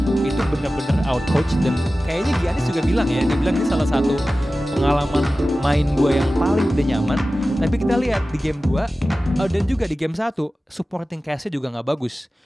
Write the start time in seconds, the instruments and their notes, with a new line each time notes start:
Already playing: analog synth bass A1, ambient pad D4 A4 B4 G5 A5, string machine E6
0.06 tine electric piano G3 A3 B3 C4 G4, closed hi-hat, tambourine
0.16 open hi-hat
0.30 analog synth bass A1, finger snap, closed hi-hat, tambourine
0.41 kick, clap, closed hi-hat, tambourine
0.55 closed hi-hat, tambourine
0.65 analog synth bass E1, ambient pad E4 G4 D5 F#5, open hi-hat
0.79 closed hi-hat, tambourine
0.89 analog synth bass E2, tine electric piano D3 E3 F#3 G3 A3, kick, closed hi-hat, tambourine
1.03 closed hi-hat, tambourine
1.13 analog synth bass E1, open hi-hat
1.27 analog synth bass E2, tine electric piano D3 E3 F#3 G3 A3, finger snap, tambourine
1.38 kick, clap, closed hi-hat, tambourine
1.51 tine electric piano D3 E3 F#3 G3 B3, closed hi-hat, tambourine
1.62 open hi-hat
1.76 analog synth bass E2, tambourine
1.86 kick, closed hi-hat, tambourine
2.00 closed hi-hat, tambourine
2.10 open hi-hat
2.24 analog synth bass E2, clap, closed hi-hat, tambourine
2.34 kick, clap, closed hi-hat, tambourine
2.49 closed hi-hat, tambourine
2.59 analog synth bass B2, ambient pad D3 B4 C#5 E5, open hi-hat
2.73 closed hi-hat, tambourine
2.83 analog synth bass B1, tine electric piano A3 B3 C#4 D4 E4, kick, closed hi-hat, tambourine
2.96 closed hi-hat, tambourine
3.07 analog synth bass B2, open hi-hat
3.21 analog synth bass B1, tine electric piano A3 B3 C#4 D4 E4, finger snap, tambourine
3.31 kick, clap, closed hi-hat, tambourine
3.45 tine electric piano A3 B3 C#4 D4 E4, closed hi-hat, tambourine
3.55 clap, open hi-hat
3.69 analog synth bass B1, tambourine
3.80 kick, closed hi-hat, tambourine
3.94 tine electric piano A3 B3 C#4 D4 G#4, closed hi-hat, tambourine
4.04 open hi-hat
4.18 analog synth bass B1, finger snap, closed hi-hat, tambourine
4.28 kick, clap, closed hi-hat, tambourine
4.42 closed hi-hat, tambourine
4.52 analog synth bass D1, ambient pad F3 C5 D5 G5, open hi-hat
4.66 closed hi-hat, tambourine
4.76 analog synth bass D2, tine electric piano C4 D4 E4 F4 G4, kick, closed hi-hat, tambourine
4.91 closed hi-hat, tambourine
5.01 analog synth bass D1, open hi-hat
5.14 analog synth bass D2, tine electric piano C4 D4 E4 F4 G4, finger snap, closed hi-hat, tambourine
5.25 kick, clap, closed hi-hat, tambourine
5.38 tine electric piano C4 D4 E4 F4 A4, closed hi-hat, tambourine
5.49 open hi-hat
5.63 analog synth bass D2, closed hi-hat, tambourine
5.73 kick, closed hi-hat, tambourine
5.87 closed hi-hat, tambourine
5.97 tine electric piano C4 D4 E4 F4 G4, open hi-hat
6.11 analog synth bass D2, clap, closed hi-hat, tambourine
6.21 kick, clap, closed hi-hat, tambourine
6.35 analog synth bass D1, tine electric piano C4 D4 E4 F4 A4, closed hi-hat, tambourine
6.46 analog synth bass F2, open hi-hat
6.59 tine electric piano C4 D4 E4 F4 G4, clap, tambourine
6.70 analog synth bass A1, tine electric piano G3 A3 B3 C4 D4, kick, closed hi-hat, crash
6.84 closed hi-hat
6.94 analog synth bass A2, open hi-hat
7.08 analog synth bass A1, tine electric piano G3 A3 B3 C4 D4, finger snap, closed hi-hat
7.18 kick, clap, closed hi-hat
7.32 tine electric piano G3 A3 B3 C4 D4, closed hi-hat
7.42 clap, open hi-hat
7.57 analog synth bass A1, closed hi-hat
7.67 kick, closed hi-hat
7.81 tine electric piano G3 A3 B3 C4 G4, closed hi-hat
7.91 open hi-hat
8.05 analog synth bass A1, finger snap, closed hi-hat
8.15 kick, clap, closed hi-hat
8.29 closed hi-hat
8.39 analog synth bass E1, open hi-hat
8.53 closed hi-hat
8.63 analog synth bass E2, tine electric piano D3 E3 F#3 G3 A3, kick, closed hi-hat
8.78 closed hi-hat
8.88 analog synth bass E1, open hi-hat
9.01 analog synth bass E2, tine electric piano D3 E3 F#3 G3 A3, finger snap, closed hi-hat
9.12 kick, clap, closed hi-hat
9.25 tine electric piano D3 E3 F#3 G3 B3, closed hi-hat
9.36 open hi-hat
9.50 analog synth bass E2, closed hi-hat
9.60 kick, closed hi-hat
9.74 closed hi-hat
9.84 open hi-hat